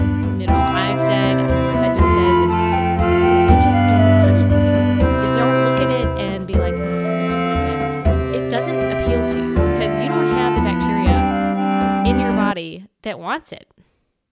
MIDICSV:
0, 0, Header, 1, 6, 480
1, 0, Start_track
1, 0, Key_signature, 0, "major"
1, 0, Tempo, 505051
1, 450, Time_signature, 3, 2, 24, 8
1, 7169, Tempo, 500835
1, 11936, End_track
2, 0, Start_track
2, 0, Title_t, "Flute"
2, 0, Program_c, 0, 73
2, 452, Note_on_c, 0, 79, 93
2, 675, Note_off_c, 0, 79, 0
2, 696, Note_on_c, 0, 77, 84
2, 929, Note_off_c, 0, 77, 0
2, 935, Note_on_c, 0, 76, 83
2, 1170, Note_on_c, 0, 74, 81
2, 1184, Note_off_c, 0, 76, 0
2, 1401, Note_off_c, 0, 74, 0
2, 1407, Note_on_c, 0, 72, 82
2, 1643, Note_off_c, 0, 72, 0
2, 1647, Note_on_c, 0, 76, 88
2, 1874, Note_off_c, 0, 76, 0
2, 1880, Note_on_c, 0, 84, 103
2, 2115, Note_off_c, 0, 84, 0
2, 2121, Note_on_c, 0, 83, 101
2, 2351, Note_off_c, 0, 83, 0
2, 2357, Note_on_c, 0, 81, 105
2, 2591, Note_on_c, 0, 79, 95
2, 2605, Note_off_c, 0, 81, 0
2, 2826, Note_off_c, 0, 79, 0
2, 2832, Note_on_c, 0, 77, 99
2, 3057, Note_off_c, 0, 77, 0
2, 3062, Note_on_c, 0, 79, 101
2, 3293, Note_off_c, 0, 79, 0
2, 3299, Note_on_c, 0, 79, 112
2, 3538, Note_off_c, 0, 79, 0
2, 3543, Note_on_c, 0, 77, 103
2, 3783, Note_on_c, 0, 76, 110
2, 3797, Note_off_c, 0, 77, 0
2, 4026, Note_on_c, 0, 74, 90
2, 4040, Note_off_c, 0, 76, 0
2, 4262, Note_off_c, 0, 74, 0
2, 4267, Note_on_c, 0, 74, 91
2, 4744, Note_off_c, 0, 74, 0
2, 4755, Note_on_c, 0, 72, 88
2, 5943, Note_off_c, 0, 72, 0
2, 6220, Note_on_c, 0, 72, 69
2, 6439, Note_off_c, 0, 72, 0
2, 6452, Note_on_c, 0, 74, 66
2, 6698, Note_on_c, 0, 76, 68
2, 6713, Note_off_c, 0, 74, 0
2, 6925, Note_off_c, 0, 76, 0
2, 6931, Note_on_c, 0, 77, 71
2, 7402, Note_off_c, 0, 77, 0
2, 7411, Note_on_c, 0, 77, 72
2, 7468, Note_off_c, 0, 77, 0
2, 7655, Note_on_c, 0, 76, 79
2, 7712, Note_off_c, 0, 76, 0
2, 7898, Note_on_c, 0, 74, 68
2, 8136, Note_on_c, 0, 76, 67
2, 8151, Note_off_c, 0, 74, 0
2, 8207, Note_on_c, 0, 77, 61
2, 8222, Note_off_c, 0, 76, 0
2, 8274, Note_on_c, 0, 76, 74
2, 8289, Note_off_c, 0, 77, 0
2, 8860, Note_off_c, 0, 76, 0
2, 9106, Note_on_c, 0, 74, 75
2, 9342, Note_on_c, 0, 76, 76
2, 9356, Note_off_c, 0, 74, 0
2, 9575, Note_off_c, 0, 76, 0
2, 9581, Note_on_c, 0, 77, 70
2, 9638, Note_off_c, 0, 77, 0
2, 9831, Note_on_c, 0, 81, 85
2, 10294, Note_off_c, 0, 81, 0
2, 10305, Note_on_c, 0, 81, 84
2, 10535, Note_off_c, 0, 81, 0
2, 10547, Note_on_c, 0, 79, 88
2, 10780, Note_on_c, 0, 77, 79
2, 10794, Note_off_c, 0, 79, 0
2, 11017, Note_off_c, 0, 77, 0
2, 11026, Note_on_c, 0, 79, 77
2, 11725, Note_off_c, 0, 79, 0
2, 11936, End_track
3, 0, Start_track
3, 0, Title_t, "Recorder"
3, 0, Program_c, 1, 74
3, 0, Note_on_c, 1, 62, 68
3, 196, Note_off_c, 1, 62, 0
3, 447, Note_on_c, 1, 64, 68
3, 896, Note_off_c, 1, 64, 0
3, 931, Note_on_c, 1, 64, 66
3, 1400, Note_off_c, 1, 64, 0
3, 1413, Note_on_c, 1, 64, 63
3, 1892, Note_on_c, 1, 65, 68
3, 1906, Note_off_c, 1, 64, 0
3, 2363, Note_off_c, 1, 65, 0
3, 2368, Note_on_c, 1, 65, 69
3, 2832, Note_off_c, 1, 65, 0
3, 2844, Note_on_c, 1, 65, 74
3, 3321, Note_on_c, 1, 62, 77
3, 3336, Note_off_c, 1, 65, 0
3, 4269, Note_off_c, 1, 62, 0
3, 4275, Note_on_c, 1, 62, 72
3, 4749, Note_on_c, 1, 64, 70
3, 4764, Note_off_c, 1, 62, 0
3, 5965, Note_off_c, 1, 64, 0
3, 6205, Note_on_c, 1, 69, 57
3, 7612, Note_off_c, 1, 69, 0
3, 7652, Note_on_c, 1, 67, 51
3, 8122, Note_off_c, 1, 67, 0
3, 8128, Note_on_c, 1, 67, 61
3, 9094, Note_on_c, 1, 65, 54
3, 9109, Note_off_c, 1, 67, 0
3, 9569, Note_off_c, 1, 65, 0
3, 9575, Note_on_c, 1, 65, 62
3, 10054, Note_on_c, 1, 64, 55
3, 10068, Note_off_c, 1, 65, 0
3, 10527, Note_on_c, 1, 62, 61
3, 10541, Note_off_c, 1, 64, 0
3, 11011, Note_off_c, 1, 62, 0
3, 11016, Note_on_c, 1, 62, 62
3, 11484, Note_off_c, 1, 62, 0
3, 11492, Note_on_c, 1, 62, 61
3, 11936, Note_off_c, 1, 62, 0
3, 11936, End_track
4, 0, Start_track
4, 0, Title_t, "Viola"
4, 0, Program_c, 2, 41
4, 0, Note_on_c, 2, 59, 66
4, 245, Note_off_c, 2, 59, 0
4, 456, Note_on_c, 2, 60, 69
4, 900, Note_off_c, 2, 60, 0
4, 931, Note_on_c, 2, 60, 64
4, 1400, Note_off_c, 2, 60, 0
4, 1408, Note_on_c, 2, 60, 67
4, 1644, Note_on_c, 2, 59, 60
4, 1658, Note_off_c, 2, 60, 0
4, 1876, Note_off_c, 2, 59, 0
4, 1882, Note_on_c, 2, 57, 65
4, 2351, Note_off_c, 2, 57, 0
4, 2357, Note_on_c, 2, 57, 73
4, 2827, Note_off_c, 2, 57, 0
4, 2838, Note_on_c, 2, 57, 75
4, 3317, Note_on_c, 2, 59, 76
4, 3332, Note_off_c, 2, 57, 0
4, 4273, Note_off_c, 2, 59, 0
4, 4278, Note_on_c, 2, 59, 76
4, 4757, Note_on_c, 2, 60, 72
4, 4771, Note_off_c, 2, 59, 0
4, 6019, Note_off_c, 2, 60, 0
4, 6207, Note_on_c, 2, 60, 58
4, 7613, Note_off_c, 2, 60, 0
4, 7650, Note_on_c, 2, 60, 53
4, 8124, Note_off_c, 2, 60, 0
4, 8134, Note_on_c, 2, 60, 50
4, 8626, Note_on_c, 2, 59, 56
4, 8640, Note_off_c, 2, 60, 0
4, 9110, Note_on_c, 2, 57, 55
4, 9125, Note_off_c, 2, 59, 0
4, 9581, Note_off_c, 2, 57, 0
4, 9587, Note_on_c, 2, 57, 59
4, 10062, Note_on_c, 2, 59, 63
4, 10076, Note_off_c, 2, 57, 0
4, 10537, Note_on_c, 2, 60, 60
4, 10552, Note_off_c, 2, 59, 0
4, 11005, Note_off_c, 2, 60, 0
4, 11010, Note_on_c, 2, 60, 58
4, 11482, Note_off_c, 2, 60, 0
4, 11489, Note_on_c, 2, 59, 65
4, 11936, Note_off_c, 2, 59, 0
4, 11936, End_track
5, 0, Start_track
5, 0, Title_t, "Cello"
5, 0, Program_c, 3, 42
5, 0, Note_on_c, 3, 43, 68
5, 236, Note_off_c, 3, 43, 0
5, 452, Note_on_c, 3, 48, 74
5, 1851, Note_off_c, 3, 48, 0
5, 1889, Note_on_c, 3, 41, 70
5, 3313, Note_on_c, 3, 43, 77
5, 3328, Note_off_c, 3, 41, 0
5, 4753, Note_on_c, 3, 48, 72
5, 4767, Note_off_c, 3, 43, 0
5, 6017, Note_off_c, 3, 48, 0
5, 6204, Note_on_c, 3, 53, 52
5, 7167, Note_on_c, 3, 50, 53
5, 7181, Note_off_c, 3, 53, 0
5, 7645, Note_off_c, 3, 50, 0
5, 7650, Note_on_c, 3, 48, 55
5, 8596, Note_off_c, 3, 48, 0
5, 8618, Note_on_c, 3, 52, 57
5, 9101, Note_on_c, 3, 50, 59
5, 9115, Note_off_c, 3, 52, 0
5, 10058, Note_on_c, 3, 53, 57
5, 10072, Note_off_c, 3, 50, 0
5, 10532, Note_off_c, 3, 53, 0
5, 10537, Note_on_c, 3, 55, 60
5, 11475, Note_off_c, 3, 55, 0
5, 11494, Note_on_c, 3, 55, 65
5, 11936, Note_off_c, 3, 55, 0
5, 11936, End_track
6, 0, Start_track
6, 0, Title_t, "Frame drum"
6, 218, Note_on_c, 9, 64, 50
6, 313, Note_off_c, 9, 64, 0
6, 455, Note_on_c, 9, 64, 82
6, 550, Note_off_c, 9, 64, 0
6, 1179, Note_on_c, 9, 64, 50
6, 1274, Note_off_c, 9, 64, 0
6, 1416, Note_on_c, 9, 64, 53
6, 1511, Note_off_c, 9, 64, 0
6, 1651, Note_on_c, 9, 64, 50
6, 1746, Note_off_c, 9, 64, 0
6, 1887, Note_on_c, 9, 64, 83
6, 1983, Note_off_c, 9, 64, 0
6, 2600, Note_on_c, 9, 64, 55
6, 2695, Note_off_c, 9, 64, 0
6, 2840, Note_on_c, 9, 64, 50
6, 2935, Note_off_c, 9, 64, 0
6, 3072, Note_on_c, 9, 64, 53
6, 3167, Note_off_c, 9, 64, 0
6, 3309, Note_on_c, 9, 64, 86
6, 3404, Note_off_c, 9, 64, 0
6, 4031, Note_on_c, 9, 64, 53
6, 4126, Note_off_c, 9, 64, 0
6, 4270, Note_on_c, 9, 64, 50
6, 4365, Note_off_c, 9, 64, 0
6, 4510, Note_on_c, 9, 64, 52
6, 4605, Note_off_c, 9, 64, 0
6, 4754, Note_on_c, 9, 64, 82
6, 4849, Note_off_c, 9, 64, 0
6, 5484, Note_on_c, 9, 64, 51
6, 5579, Note_off_c, 9, 64, 0
6, 5727, Note_on_c, 9, 64, 50
6, 5822, Note_off_c, 9, 64, 0
6, 5967, Note_on_c, 9, 64, 48
6, 6062, Note_off_c, 9, 64, 0
6, 6209, Note_on_c, 9, 64, 73
6, 6304, Note_off_c, 9, 64, 0
6, 6933, Note_on_c, 9, 64, 46
6, 7028, Note_off_c, 9, 64, 0
6, 7173, Note_on_c, 9, 64, 45
6, 7269, Note_off_c, 9, 64, 0
6, 7417, Note_on_c, 9, 64, 46
6, 7512, Note_off_c, 9, 64, 0
6, 7657, Note_on_c, 9, 64, 75
6, 7752, Note_off_c, 9, 64, 0
6, 8382, Note_on_c, 9, 64, 47
6, 8477, Note_off_c, 9, 64, 0
6, 8627, Note_on_c, 9, 64, 49
6, 8723, Note_off_c, 9, 64, 0
6, 8863, Note_on_c, 9, 64, 47
6, 8959, Note_off_c, 9, 64, 0
6, 9105, Note_on_c, 9, 64, 75
6, 9201, Note_off_c, 9, 64, 0
6, 9821, Note_on_c, 9, 64, 49
6, 9917, Note_off_c, 9, 64, 0
6, 10062, Note_on_c, 9, 64, 49
6, 10158, Note_off_c, 9, 64, 0
6, 10299, Note_on_c, 9, 64, 45
6, 10395, Note_off_c, 9, 64, 0
6, 10540, Note_on_c, 9, 64, 76
6, 10635, Note_off_c, 9, 64, 0
6, 11258, Note_on_c, 9, 64, 50
6, 11354, Note_off_c, 9, 64, 0
6, 11494, Note_on_c, 9, 64, 47
6, 11590, Note_off_c, 9, 64, 0
6, 11733, Note_on_c, 9, 64, 47
6, 11829, Note_off_c, 9, 64, 0
6, 11936, End_track
0, 0, End_of_file